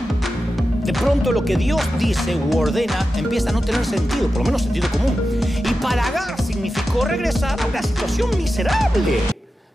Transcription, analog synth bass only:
0, 0, Header, 1, 2, 480
1, 0, Start_track
1, 0, Key_signature, -5, "minor"
1, 0, Tempo, 483871
1, 580, Time_signature, 4, 2, 24, 8
1, 9243, End_track
2, 0, Start_track
2, 0, Title_t, "Analog synth bass"
2, 0, Program_c, 0, 38
2, 340, Note_on_c, 0, 34, 80
2, 1437, Note_on_c, 0, 32, 85
2, 1451, Note_off_c, 0, 34, 0
2, 1779, Note_on_c, 0, 39, 94
2, 1794, Note_off_c, 0, 32, 0
2, 2465, Note_off_c, 0, 39, 0
2, 2499, Note_on_c, 0, 34, 96
2, 2607, Note_off_c, 0, 34, 0
2, 3356, Note_on_c, 0, 32, 84
2, 3438, Note_off_c, 0, 32, 0
2, 3458, Note_on_c, 0, 29, 93
2, 3655, Note_off_c, 0, 29, 0
2, 3699, Note_on_c, 0, 34, 102
2, 3807, Note_off_c, 0, 34, 0
2, 4178, Note_on_c, 0, 34, 79
2, 5275, Note_on_c, 0, 32, 81
2, 5290, Note_off_c, 0, 34, 0
2, 5357, Note_off_c, 0, 32, 0
2, 5617, Note_on_c, 0, 29, 96
2, 5726, Note_off_c, 0, 29, 0
2, 5857, Note_on_c, 0, 34, 91
2, 5966, Note_off_c, 0, 34, 0
2, 6338, Note_on_c, 0, 34, 101
2, 6447, Note_off_c, 0, 34, 0
2, 7194, Note_on_c, 0, 32, 82
2, 7277, Note_off_c, 0, 32, 0
2, 7296, Note_on_c, 0, 29, 92
2, 7494, Note_off_c, 0, 29, 0
2, 7539, Note_on_c, 0, 34, 104
2, 7647, Note_off_c, 0, 34, 0
2, 8017, Note_on_c, 0, 34, 81
2, 9113, Note_on_c, 0, 32, 83
2, 9128, Note_off_c, 0, 34, 0
2, 9196, Note_off_c, 0, 32, 0
2, 9243, End_track
0, 0, End_of_file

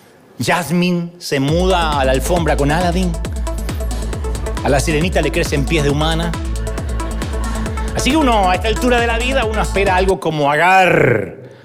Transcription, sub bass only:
0, 0, Header, 1, 2, 480
1, 0, Start_track
1, 0, Tempo, 441176
1, 1614, Time_signature, 4, 2, 24, 8
1, 11001, End_track
2, 0, Start_track
2, 0, Title_t, "Sub bass"
2, 0, Program_c, 0, 38
2, 1736, Note_on_c, 0, 33, 80
2, 1846, Note_off_c, 0, 33, 0
2, 1853, Note_on_c, 0, 33, 98
2, 1970, Note_off_c, 0, 33, 0
2, 1976, Note_on_c, 0, 33, 82
2, 2091, Note_off_c, 0, 33, 0
2, 2216, Note_on_c, 0, 33, 79
2, 2327, Note_off_c, 0, 33, 0
2, 2333, Note_on_c, 0, 33, 96
2, 2449, Note_off_c, 0, 33, 0
2, 2456, Note_on_c, 0, 33, 80
2, 2571, Note_off_c, 0, 33, 0
2, 2696, Note_on_c, 0, 33, 79
2, 2807, Note_off_c, 0, 33, 0
2, 2813, Note_on_c, 0, 33, 99
2, 2930, Note_off_c, 0, 33, 0
2, 2936, Note_on_c, 0, 33, 77
2, 3051, Note_off_c, 0, 33, 0
2, 3176, Note_on_c, 0, 33, 74
2, 3287, Note_off_c, 0, 33, 0
2, 3293, Note_on_c, 0, 33, 103
2, 3410, Note_off_c, 0, 33, 0
2, 3416, Note_on_c, 0, 33, 81
2, 3531, Note_off_c, 0, 33, 0
2, 3656, Note_on_c, 0, 33, 77
2, 3767, Note_off_c, 0, 33, 0
2, 3773, Note_on_c, 0, 33, 100
2, 3889, Note_off_c, 0, 33, 0
2, 3896, Note_on_c, 0, 33, 81
2, 4011, Note_off_c, 0, 33, 0
2, 4136, Note_on_c, 0, 33, 76
2, 4247, Note_off_c, 0, 33, 0
2, 4254, Note_on_c, 0, 33, 93
2, 4370, Note_off_c, 0, 33, 0
2, 4376, Note_on_c, 0, 33, 84
2, 4491, Note_off_c, 0, 33, 0
2, 4616, Note_on_c, 0, 33, 79
2, 4726, Note_off_c, 0, 33, 0
2, 4733, Note_on_c, 0, 33, 104
2, 4849, Note_off_c, 0, 33, 0
2, 4856, Note_on_c, 0, 33, 83
2, 4971, Note_off_c, 0, 33, 0
2, 5096, Note_on_c, 0, 33, 76
2, 5207, Note_off_c, 0, 33, 0
2, 5214, Note_on_c, 0, 33, 97
2, 5330, Note_off_c, 0, 33, 0
2, 5336, Note_on_c, 0, 33, 82
2, 5451, Note_off_c, 0, 33, 0
2, 5577, Note_on_c, 0, 33, 77
2, 5687, Note_off_c, 0, 33, 0
2, 5693, Note_on_c, 0, 33, 103
2, 5810, Note_off_c, 0, 33, 0
2, 5816, Note_on_c, 0, 33, 81
2, 5931, Note_off_c, 0, 33, 0
2, 6056, Note_on_c, 0, 33, 76
2, 6167, Note_off_c, 0, 33, 0
2, 6173, Note_on_c, 0, 33, 96
2, 6290, Note_off_c, 0, 33, 0
2, 6296, Note_on_c, 0, 33, 84
2, 6411, Note_off_c, 0, 33, 0
2, 6536, Note_on_c, 0, 33, 85
2, 6646, Note_off_c, 0, 33, 0
2, 6653, Note_on_c, 0, 33, 106
2, 6770, Note_off_c, 0, 33, 0
2, 6776, Note_on_c, 0, 33, 79
2, 6891, Note_off_c, 0, 33, 0
2, 7016, Note_on_c, 0, 33, 74
2, 7127, Note_off_c, 0, 33, 0
2, 7133, Note_on_c, 0, 33, 103
2, 7250, Note_off_c, 0, 33, 0
2, 7256, Note_on_c, 0, 33, 80
2, 7371, Note_off_c, 0, 33, 0
2, 7496, Note_on_c, 0, 33, 78
2, 7606, Note_off_c, 0, 33, 0
2, 7613, Note_on_c, 0, 33, 99
2, 7730, Note_off_c, 0, 33, 0
2, 7736, Note_on_c, 0, 33, 81
2, 7851, Note_off_c, 0, 33, 0
2, 7976, Note_on_c, 0, 33, 79
2, 8087, Note_off_c, 0, 33, 0
2, 8093, Note_on_c, 0, 33, 95
2, 8209, Note_off_c, 0, 33, 0
2, 8216, Note_on_c, 0, 33, 84
2, 8331, Note_off_c, 0, 33, 0
2, 8456, Note_on_c, 0, 33, 82
2, 8566, Note_off_c, 0, 33, 0
2, 8573, Note_on_c, 0, 33, 105
2, 8689, Note_off_c, 0, 33, 0
2, 8696, Note_on_c, 0, 33, 81
2, 8811, Note_off_c, 0, 33, 0
2, 8936, Note_on_c, 0, 33, 74
2, 9046, Note_off_c, 0, 33, 0
2, 9053, Note_on_c, 0, 33, 100
2, 9170, Note_off_c, 0, 33, 0
2, 9176, Note_on_c, 0, 33, 78
2, 9291, Note_off_c, 0, 33, 0
2, 9416, Note_on_c, 0, 33, 81
2, 9527, Note_off_c, 0, 33, 0
2, 9533, Note_on_c, 0, 33, 101
2, 9650, Note_off_c, 0, 33, 0
2, 9656, Note_on_c, 0, 33, 79
2, 9771, Note_off_c, 0, 33, 0
2, 9896, Note_on_c, 0, 33, 79
2, 10007, Note_off_c, 0, 33, 0
2, 10013, Note_on_c, 0, 33, 94
2, 10129, Note_off_c, 0, 33, 0
2, 10136, Note_on_c, 0, 33, 83
2, 10251, Note_off_c, 0, 33, 0
2, 10376, Note_on_c, 0, 33, 77
2, 10487, Note_off_c, 0, 33, 0
2, 10493, Note_on_c, 0, 33, 102
2, 10609, Note_off_c, 0, 33, 0
2, 10616, Note_on_c, 0, 33, 83
2, 10731, Note_off_c, 0, 33, 0
2, 10856, Note_on_c, 0, 33, 77
2, 10967, Note_off_c, 0, 33, 0
2, 11001, End_track
0, 0, End_of_file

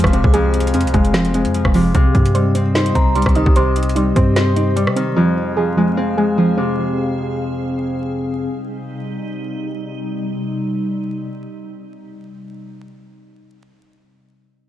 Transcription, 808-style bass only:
0, 0, Header, 1, 2, 480
1, 0, Start_track
1, 0, Key_signature, -3, "minor"
1, 0, Tempo, 402685
1, 401, Time_signature, 4, 2, 24, 8
1, 17505, End_track
2, 0, Start_track
2, 0, Title_t, "808-style bass"
2, 0, Program_c, 0, 38
2, 47, Note_on_c, 0, 29, 101
2, 278, Note_off_c, 0, 29, 0
2, 287, Note_on_c, 0, 36, 105
2, 880, Note_on_c, 0, 41, 103
2, 898, Note_off_c, 0, 36, 0
2, 1007, Note_on_c, 0, 36, 102
2, 1024, Note_off_c, 0, 41, 0
2, 1114, Note_off_c, 0, 36, 0
2, 1120, Note_on_c, 0, 29, 105
2, 1727, Note_on_c, 0, 41, 100
2, 1745, Note_off_c, 0, 29, 0
2, 1955, Note_off_c, 0, 41, 0
2, 1967, Note_on_c, 0, 29, 102
2, 2306, Note_off_c, 0, 29, 0
2, 2320, Note_on_c, 0, 36, 113
2, 2551, Note_off_c, 0, 36, 0
2, 2559, Note_on_c, 0, 43, 105
2, 3481, Note_off_c, 0, 43, 0
2, 3520, Note_on_c, 0, 36, 107
2, 3873, Note_off_c, 0, 36, 0
2, 3887, Note_on_c, 0, 36, 97
2, 4118, Note_off_c, 0, 36, 0
2, 4128, Note_on_c, 0, 36, 104
2, 4927, Note_off_c, 0, 36, 0
2, 4960, Note_on_c, 0, 43, 108
2, 5807, Note_on_c, 0, 48, 98
2, 5825, Note_off_c, 0, 43, 0
2, 6142, Note_off_c, 0, 48, 0
2, 17505, End_track
0, 0, End_of_file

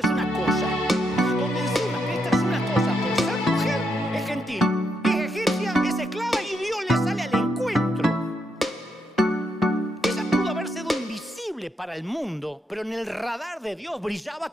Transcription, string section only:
0, 0, Header, 1, 2, 480
1, 0, Start_track
1, 0, Tempo, 571429
1, 34, Time_signature, 4, 2, 24, 8
1, 9577, End_track
2, 0, Start_track
2, 0, Title_t, "String section"
2, 0, Program_c, 0, 48
2, 32, Note_on_c, 0, 66, 68
2, 33, Note_on_c, 0, 38, 71
2, 33, Note_on_c, 0, 50, 66
2, 33, Note_on_c, 0, 69, 80
2, 984, Note_off_c, 0, 38, 0
2, 984, Note_off_c, 0, 50, 0
2, 984, Note_off_c, 0, 66, 0
2, 984, Note_off_c, 0, 69, 0
2, 994, Note_on_c, 0, 54, 68
2, 994, Note_on_c, 0, 62, 70
2, 994, Note_on_c, 0, 71, 81
2, 995, Note_on_c, 0, 47, 77
2, 1944, Note_off_c, 0, 54, 0
2, 1944, Note_off_c, 0, 62, 0
2, 1944, Note_off_c, 0, 71, 0
2, 1955, Note_on_c, 0, 55, 69
2, 1955, Note_on_c, 0, 64, 68
2, 1955, Note_on_c, 0, 69, 86
2, 2895, Note_off_c, 0, 47, 0
2, 2905, Note_off_c, 0, 55, 0
2, 2905, Note_off_c, 0, 64, 0
2, 2913, Note_on_c, 0, 45, 73
2, 2913, Note_on_c, 0, 61, 70
2, 2914, Note_on_c, 0, 52, 71
2, 3855, Note_off_c, 0, 69, 0
2, 3864, Note_off_c, 0, 45, 0
2, 3864, Note_off_c, 0, 52, 0
2, 3864, Note_off_c, 0, 61, 0
2, 9577, End_track
0, 0, End_of_file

